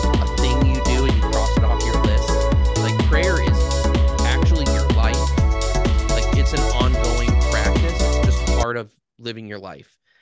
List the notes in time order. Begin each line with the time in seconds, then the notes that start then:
Already playing: B4 B5
0.03 B1 D4 F#4 A4 B4 D5, closed hi-hat
0.14 kick, snare
0.27 closed hi-hat
0.38 B1 D4 F#4 A4 B4 D5, open hi-hat
0.51 closed hi-hat
0.61 kick
0.75 closed hi-hat
0.85 B1 D4 F#4 A4 B4 E5, open hi-hat
0.98 closed hi-hat
1.09 kick, snare
1.22 A1 C#4 E4 G#4 A4 C#5, closed hi-hat
1.33 open hi-hat
1.46 closed hi-hat
1.57 A1 C#4 E4 G#4 A4 C#5, kick
1.80 open hi-hat
1.94 A1 C#4 E4 G#4 A4 C#5, closed hi-hat
2.04 kick, snare
2.17 closed hi-hat
2.28 A1 C#4 E4 G#4 A4 C#5, open hi-hat
2.41 closed hi-hat
2.52 kick
2.65 closed hi-hat
2.76 A2 C#4 E4 G#4 A4 E5, open hi-hat
2.89 closed hi-hat
2.99 kick, snare
3.13 C#2 C#4 E4 G#4 B4 C#5, closed hi-hat
3.23 open hi-hat
3.37 closed hi-hat
3.47 C#2 C#4 E4 G#4 B4 C#5, kick
3.60 open hi-hat
3.71 open hi-hat
3.84 C#2 C#4 E4 G#4 B4 C#5, closed hi-hat
3.95 kick, snare
4.08 closed hi-hat
4.19 C#2 C#4 E4 G#4 B4 C#5, open hi-hat
4.32 closed hi-hat
4.42 kick
4.56 closed hi-hat
4.66 C#2 C#4 E4 G#4 B4 E5, open hi-hat
4.79 closed hi-hat
4.90 kick, snare
5.03 C#2 C#4 E4 G#4 B4 C#5, closed hi-hat
5.14 open hi-hat
5.27 closed hi-hat
5.38 F#1 E4 F#4 A4 C#5 E5 C#6, kick, closed hi-hat, shaker
5.51 shaker
5.61 snare, closed hi-hat, open hi-hat
5.75 F#1 E4 F#4 A4 C#5 E5, closed hi-hat, shaker
5.85 kick, snare, closed hi-hat, shaker
5.98 closed hi-hat, shaker
6.09 F#1 E4 F#4 A4 C#5 E5, closed hi-hat, open hi-hat
6.22 closed hi-hat, shaker
6.32 kick, closed hi-hat, shaker
6.46 closed hi-hat, shaker
6.57 F#1 E4 F#4 A4 C#5 F#5, closed hi-hat, open hi-hat
6.70 snare, closed hi-hat, shaker
6.80 kick, snare, closed hi-hat, shaker
6.94 F#1 E4 F#4 A4 C#5 E5, closed hi-hat, shaker
7.04 open hi-hat
7.17 closed hi-hat, shaker
7.27 B1 D4 F#4 A4 B4 D5, kick, closed hi-hat, shaker
7.41 snare, open hi-hat, shaker
7.52 closed hi-hat, open hi-hat
7.65 B1 D4 F#4 A4 B4 D5, closed hi-hat, shaker
7.75 kick, snare, closed hi-hat, shaker
7.89 closed hi-hat, shaker
7.99 B1 D4 F#4 A4 B4 D5, snare, closed hi-hat, open hi-hat
8.13 closed hi-hat, shaker
8.23 kick, closed hi-hat, shaker
8.36 snare, closed hi-hat, shaker
8.47 B1 D4 F#4 A4 B4 E5, closed hi-hat, open hi-hat